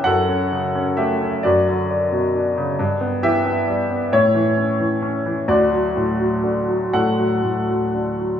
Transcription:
<<
  \new Staff \with { instrumentName = "Grand piano" } { \time 6/8 \key d \major \tempo 4. = 43 <a' fis''>4 <g' e''>8 <fis' d''>4 r8 | r8 <g' e''>4 <e' cis''>4. | <fis' d''>4. <a' fis''>4 r8 | }
  \new Staff \with { instrumentName = "Grand piano" } { \clef bass \time 6/8 \key d \major fis,16 cis'16 cis16 cis'16 a16 cis'16 fis,16 d16 d''16 b,16 d'16 cis16 | g,16 b16 e16 b16 g16 b16 a,16 e16 cis'16 e16 cis'16 e16 | d,16 fis16 a,16 fis16 d16 fis16 a,16 fis16 a,16 fis16 d16 fis16 | }
>>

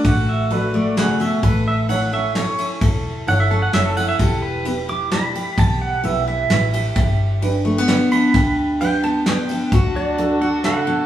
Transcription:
<<
  \new Staff \with { instrumentName = "Pedal steel guitar" } { \time 3/4 \key d \major \tempo 4 = 130 fis''8 e''8 b'8 d''8 fis''8 e''8 | b'8 e''8 fis''8 e''8 cis''8. r16 | r4 fis''16 e''16 a'16 fis''16 e''16 a'16 fis''16 e''16 | a'8 b'8 r8 d'''8 b''4 |
a''8 fis''8 e''8 e''4.~ | e''4. r4 b''8~ | b''4 g''8 a''8 g''4 | r8 <fis' d''>4 <a' fis''>8 <a' fis''>4 | }
  \new Staff \with { instrumentName = "Upright piano" } { \time 3/4 \key d \major r4 <fis' a' d''>4 <fis' a' d''>4 | r4 <e' a' cis''>4 <e' a' cis''>4 | r4 <e' a' cis''>4 <e' a' cis''>4 | r4 <e' g' b'>4 <e' g' d''>4 |
r4 <e' g' b'>4 <e' g' b'>4 | r4 <d' g' b'>4 <d' g' b'>4 | r4 <d' g' b'>4 <d' g' b'>4 | r4 <d' fis' a'>4 <d' fis' a'>4 | }
  \new Staff \with { instrumentName = "Violin section" } { \time 3/4 \key d \major r2. | r2. | r2. | r2. |
r2. | r2. | r2. | <d' fis' a'>2. | }
  \new Staff \with { instrumentName = "Steel-string acoustic guitar" } { \time 3/4 \key d \major << { <a fis'>4. a4. | a'4. cis'4 e'8 | a'4. cis'4 e'8 | g'4. e'4 g'8 |
g'4. e'4 g'8 | g'4. a16 b8. d'8 | g'4. b4 d'8 | fis'8 d'4 fis'4. | } \\ { d4 fis4 cis8 b,8 | a,4 e4 a,4 | a,4 e4 a,4 | e4 b4 b,4 |
e4 b4 b,4 | g,4 g4 d4 | g,4 g4 d4 | d4 fis4 cis8 b,8 | } >> }
  \new Staff \with { instrumentName = "Fingered electric bass" } { \clef bass \time 3/4 \key d \major a,,2. | a,,2. | e,,4 g,,4 fis,,4 | e,,2. |
b,,4 b,,4 a,,4 | g,,2. | d,2. | d,2. | }
  \new DrumStaff \with { instrumentName = "Drums" } \drummode { \time 3/4 <bd cymr>4 cymr4 <cymr sn>8 cymr8 | <bd cymr>4 cymr4 <cymr sn>8 cymr8 | <bd cymr>4 cymr4 <cymr sn>8 cymr8 | <bd cymr>4 cymr4 <cymr sn>8 cymr8 |
<bd cymr>4 cymr4 <cymr sn>8 cymr8 | <bd cymr>4 cymr4 <cymr sn>8 cymr8 | <bd cymr>4 cymr4 <cymr sn>8 cymr8 | <hh bd>4 hh4 <hh sn>4 | }
>>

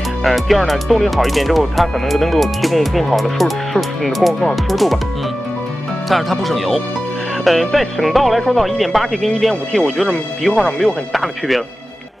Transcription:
<<
  \new Staff \with { instrumentName = "Flute" } { \time 4/4 \key cis \phrygian \tempo 4 = 139 r1 | gis''2~ gis''8 b''4. | r1 | r1 |
r1 | r1 | r1 | }
  \new Staff \with { instrumentName = "Grand piano" } { \time 4/4 \key cis \phrygian <b' b''>8. <cis'' cis'''>16 r8 <d'' d'''>4 <cis'' cis'''>8 <b' b''>4 | <b' b''>8. <gis' gis''>16 r8 <cis'' cis'''>8 <b' b''>8. <gis' gis''>16 <b' b''>4 | <gis' gis''>8. <b' b''>16 r8 <cis'' cis'''>4 <b' b''>8 <cis'' cis'''>8 <b' b''>8 | <d'' d'''>8. <b' b''>16 r8 <e'' e'''>8 <d'' d'''>8. <b' b''>16 <d'' d'''>4 |
<b' b''>8. <cis'' cis'''>16 r8 <d'' d'''>4 <cis'' cis'''>8 <b' b''>4 | cis''2. r4 | r1 | }
  \new Staff \with { instrumentName = "String section" } { \time 4/4 \key cis \phrygian << { d''1 | <cis e'>1~ | <cis e'>1 | <b d''>1~ |
<b d''>1 | <cis b e''>1~ | <cis b e''>1 | } \\ { <b fis'>1~ | <b fis'>1~ | <b fis'>1 | fis'1~ |
fis'1 | r1 | r1 | } >> }
  \new Staff \with { instrumentName = "Harp" } { \clef bass \time 4/4 \key cis \phrygian <b, d'>8 b,8 d8 fis8 b,8 b,8 d'8 d'8 | cis8 cis8 e8 gis8 cis8 cis8 cis'8 cis'8 | cis8 cis8 e8 gis8 cis8 cis8 cis'8 cis'8 | b,8 b,8 d8 fis8 b,8 b,8 d'8 d'8~ |
d'2 r2 | r1 | r1 | }
  \new Staff \with { instrumentName = "808-style bass" } { \clef bass \time 4/4 \key cis \phrygian b,,8. b,,4.~ b,,16 b,,8. b,,16 b,,8 | cis,4.~ cis,16 cis8. cis4. | r1 | r1 |
r1 | r1 | r1 | }
  \new DrumStaff \with { instrumentName = "Drums" } \drummode { \time 4/4 hh8. <hh bd>16 r8 hh16 hh16 r8 bd16 hh32 hh32 <hc hh sn>32 hh32 bd16 bd8 | <hh bd>8. hh16 r16 ss16 hh16 hh16 <hc sn>8 <hh bd>8 r16 hh8 hh16 | hh8. hh16 r8 hh16 hh16 r8 bd16 hh16 <hc hh sn>16 bd16 <bd ss>8 | r4 r4 r4 r4 |
r4 r4 r4 r4 | r4 r4 r4 r4 | r4 r4 r4 r4 | }
>>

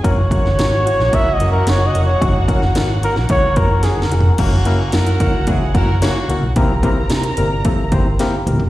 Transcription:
<<
  \new Staff \with { instrumentName = "Violin section" } { \time 4/4 \key fis \mixolydian \tempo 4 = 110 <fis' fis''>1~ | <fis' fis''>1 | <fis' fis''>1 | <bes' bes''>1 | }
  \new Staff \with { instrumentName = "Trumpet" } { \time 4/4 \key fis \mixolydian cis''2 \tuplet 3/2 { e''8 dis''8 ais'8 cis''8 dis''8 cis''8 } | r4. ais'8 cis''8 ais'8 \tuplet 3/2 { gis'8 ais'4 } | r1 | r1 | }
  \new Staff \with { instrumentName = "Horn section" } { \time 4/4 \key fis \mixolydian <ais cis' fis'>1~ | <ais cis' fis'>2.~ <ais cis' fis'>8 r8 | <ais cis' fis'>4 <e' fis' ais'>4 <cis' e' gis'>8 <e' fis' ais'>8 <ais cis' fis'>8. r16 | r1 | }
  \new Staff \with { instrumentName = "Reed electric piano" } { \time 4/4 \key fis \mixolydian << { r1 | r1 | r1 | c4. d''8 e''8 g''8 bes''4 | } \\ { <cis' e' fis' ais'>8 <cis' e' fis' ais'>8 <cis' e' fis' ais'>8 <cis' e' fis' cis''>8 <cis' e' fis' ais'>8 <cis' e' fis' ais'>8 <cis' e' fis' ais'>8 <cis' e' fis' ais'>8 | <cis' e' fis' cis''>8 <cis' e' fis' ais'>8 <cis' e' fis' ais'>8 <cis' e' fis' ais'>8 <cis' e' fis' cis''>8 <cis' e' fis' ais'>8 <cis' e' fis' ais'>8 <cis' e' fis' gis'>8 | <ais cis' e' fis' ais'>8 <ais cis' e' fis' ais'>8 <ais cis' e' fis' ais'>8 <ais cis' e' fis' ais'>8 <ais cis' e' fis' cis''>8 <ais cis' e' fis' ais'>8 <ais cis' e' fis' cis''>8 <ais cis' e' fis' ais'>8 | <bes c' e' g' bes'>8 <bes c' e' g' bes'>8 <bes c' e' g' c''>8 <bes c' e' g' bes'>8 <bes c' e' g' a'>8 <bes c' e' g' c''>8 <bes c' e' g' bes'>8 <bes c' e' g' bes'>8 | } >> }
  \new Staff \with { instrumentName = "Fingered electric bass" } { \clef bass \time 4/4 \key fis \mixolydian fis,,8 r16 fis,,16 gis,,8. ais,,16 cis,8 fis,8 fis,,8 eis,,8 | fis,,8 r16 fis,,16 gis,,8. ais,,16 cis,8 fis,8. fis,,16 eis,,8 | fis,,4 fis,8 cis,4 fis,,8. r16 cis,16 b,,16 | c,4 c8 g,,4 g,,8. r16 d,16 e,,16 | }
  \new DrumStaff \with { instrumentName = "Drums" } \drummode { \time 4/4 <hh bd>8 <hh bd>16 sn16 <hh sn>8 hh16 sn16 <hh bd>8 hh8 <hh sn>8 hh8 | <hh bd>8 <hh bd>16 sn16 <hh sn>8 hh16 sn16 <hh bd>8 <hh bd>8 \tuplet 3/2 { <hh sn>16 r16 sn16 hh16 tomfh16 r16 } | <cymc hh bd>8 hh8 <hh sn>16 hh16 <hh bd>8 <hh bd>8 <hh bd>8 <hh sn>8 hh8 | <hh bd>8 <hh bd>8 <hh sn>16 hh16 hh8 <hh bd>8 <hh bd>8 <hh sn>8 <hh toml>16 tomfh16 | }
>>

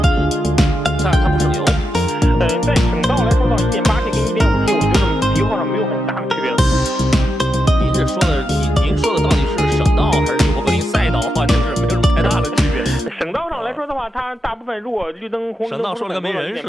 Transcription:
<<
  \new Staff \with { instrumentName = "Clean electric guitar" } { \time 4/4 \key c \minor \tempo 4 = 110 f''4. f''8 g''4 f''8 bes'8~ | bes'4. c''4. c''4 | bes'8 aes'8 bes'8 c''4. r8 bes'8 | c''4. c''8 ees''4 f''4 |
d''8 bes'4 aes'4 bes'4 aes'8 | f''4 d''4 d''4. r8 | }
  \new Staff \with { instrumentName = "Analog polysynth" } { \time 4/4 \key c \minor <d' f' aes'>1 | <d' f' bes'>1 | <c' ees' aes'>2 <c' ees' g'>2 | <g c' ees' g'>2.~ <g c' ees' g'>8 <aes d' f' aes'>8~ |
<aes d' f' aes'>1 | <bes d' bes'>1 | }
  \new Staff \with { instrumentName = "Analog synth pad" } { \clef bass \time 4/4 \key c \minor <d aes f'>1 | <f bes d'>1 | <ees aes c'>2 <c g ees'>2 | r1 |
r1 | r1 | }
  \new Staff \with { instrumentName = "FM bass" } { \clef bass \time 4/4 \key c \minor d,16 d,16 r16 d,16 d,16 r16 d,16 d,16 r16 d,16 d,16 r16 d,16 r16 f,16 r16 | bes,,16 bes,,16 r16 bes,,16 bes,,16 r16 bes,,16 bes,,16 r16 bes,,16 bes,,16 r16 d,16 r16 c,16 r16 | aes,,16 aes,,16 r16 aes,,16 aes,,16 r16 aes,,16 aes,,16 r2 | c,16 c,16 r16 c,16 c,16 r16 c,16 c,16 r16 c,16 c,16 r16 ees,16 r16 d,8~ |
d,16 d,16 r16 d,16 d,16 r16 d,16 d,16 r16 d,16 d,16 r16 d,16 r16 f,16 r16 | bes,,16 bes,,16 r16 bes,,16 bes,,16 r16 bes,,16 bes,,16 r16 bes,,16 bes,,16 r16 d,16 r16 c,16 r16 | }
  \new DrumStaff \with { instrumentName = "Drums" } \drummode { \time 4/4 <hh bd>8 hh16 hh16 <hh bd sn>8 hh16 hh16 <hh bd>8 hh16 hh16 <hc hh bd sn>8 hho16 hh16 | <hh bd>8 hh16 hh16 <hh bd sn>8 hh16 hh16 <hh bd>8 hh16 hh16 <hc hh bd sn>8 hho16 hh16 | <hh bd>8 hh16 hh16 <hh bd sn>8 hh16 hh16 r4 r4 | <cymc hh bd>8 hh16 hh16 <hh bd sn>8 hh16 hh16 <hh bd>8 hh16 hh16 <hc hh bd sn>8 hho16 hh16 |
<hh bd>8 hh16 hh16 <hh bd sn>8 hh16 hh16 <hh bd>8 hh16 hh16 <hc hh bd sn>8 hho16 hh16 | <hh bd>8 hh16 hh16 <hh bd sn>8 hh16 hh16 <hh bd>8 hh16 hh16 <hc hh bd sn>8 hho16 hh16 | }
>>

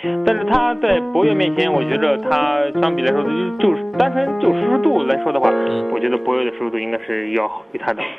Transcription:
\new Staff \with { instrumentName = "Grand piano" } { \time 4/4 \key bes \minor \tempo 4 = 178 <f f'>4 <aes aes'>8 <ees' ees''>4 <b b'>4 <dis dis'>8~ | <dis dis'>8 <ges ges'>8 <ees ees'>8 <a a'>4 <c' c''>8 <ees' ees''>4 | <f f'>4 <aes aes'>8 <bes bes'>4 <aes aes'>4 <f f'>8~ | <f f'>8 <aes aes'>8 <f f'>8 <aes aes'>4 <bes bes'>8 <f' f''>4 |
<bes f' aes' bes' c'' des''>1~ | <bes f' aes' bes' c'' des''>1 | }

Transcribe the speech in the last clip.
但是它在博越面前，我觉得它相比来说，就就是单纯就舒适度来说的话，我觉得博越的舒适度应该是要好于它的。